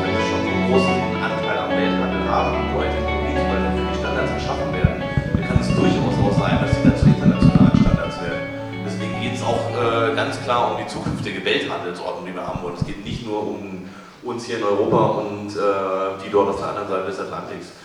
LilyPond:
<<
  \new Staff \with { instrumentName = "Grand piano" } { \time 3/4 \key d \major \tempo 4 = 109 cis''16 r16 b'16 r16 e''16 r16 fis''16 a''16 r16 cis''16 r16 fis''16 | cis''16 r16 b'16 r16 d''16 r16 e''16 fis''16 r16 cis''16 r16 e''16 | cis''16 r16 b'16 r16 d''16 r16 e''16 fis''16 r16 cis''16 r16 e''16 | cis''16 r16 b'16 r16 d''16 r16 fis''16 a''16 r16 cis''16 r16 fis''16 |
cis''16 r16 b'16 r16 d''16 r16 fis''16 a''16 r16 cis''16 r16 fis''16 | cis''16 r16 a'16 r16 e''16 r16 fis''16 g''16 r16 cis''16 r16 fis''16 | cis''16 r16 a'16 r16 e''16 r16 fis''16 g''16 r16 cis''16 r16 fis''16 | cis''16 r16 b'16 r16 e''16 r16 fis''16 a''16 r8. fis''16 |
cis''16 r16 b'16 r16 e''16 r16 fis''16 a''16 r8. fis''16 | }
  \new Staff \with { instrumentName = "Clean electric guitar" } { \time 3/4 \key d \major cis'16 b'16 r16 fis'16 r16 cis''16 fis'16 r16 e'16 r16 a'16 r16 | cis'16 a'16 r16 e'16 r16 b'16 e'16 r16 d'16 r16 fis'16 r16 | cis'16 a'16 r16 e'16 r16 b'16 e'16 r16 d'16 r16 fis'16 r16 | cis'16 r8 fis'16 r16 cis''16 fis'16 r16 d'16 r16 a'16 r16 |
cis'16 r8 fis'16 r16 cis''16 fis'16 r16 d'16 r16 a'16 r16 | cis'16 r8 fis'16 r16 cis''16 fis'16 r16 e'16 r16 g'16 r16 | cis'16 r8 fis'16 r16 cis''16 fis'16 r16 e'16 r16 g'16 r16 | cis'16 r8 fis'16 r16 cis''16 fis'16 r8. a'16 r16 |
cis'16 r8 fis'16 r16 cis''16 fis'16 r8. a'16 r16 | }
  \new Staff \with { instrumentName = "String section" } { \time 3/4 \key d \major <e' a'>2~ <e' a'>8. r16 | <d' fis'>2.~ | <d' fis'>2~ <d' fis'>8. r16 | <d' a'>2.~ |
<d' a'>2~ <d' a'>8. r16 | <cis' g'>2.~ | <cis' g'>2~ <cis' g'>8. r16 | <e' a'>2.~ |
<e' a'>2~ <e' a'>8. r16 | }
  \new Staff \with { instrumentName = "Soprano saxophone" } { \time 3/4 \key d \major e'2~ e'8. r16 | fis'2.~ | fis'2~ fis'8. r16 | d'2.~ |
d'2~ d'8. r16 | cis'2.~ | cis'2~ cis'8. r16 | e'2.~ |
e'2~ e'8. r16 | }
  \new Staff \with { instrumentName = "Marimba" } { \clef bass \time 3/4 \key d \major a16 r8 fis16 cis16 e16 b16 e16 r8. cis'16 | fis16 r8 e16 cis16 d16 a16 d16 r8. b16 | fis16 r8 e16 cis16 d16 a16 d16 r8. b16 | r8. fis16 cis16 d16 b16 d16 r8. cis'16 |
r8. fis16 cis16 d16 b16 d16 r8. cis'16 | r8. fis16 r16 e16 a16 e16 r8. cis'16 | r8. fis16 r16 e16 a16 e16 r8. cis'16 | r8. fis16 r16 e16 b16 e16 r4 |
r8. fis16 r16 e16 b16 e16 r4 | }
  \new Staff \with { instrumentName = "Double bass" } { \clef bass \time 3/4 \key d \major fis,2. | d,2.~ | d,2. | b,,2.~ |
b,,2. | a,2.~ | a,2. | fis,2.~ |
fis,2. | }
>>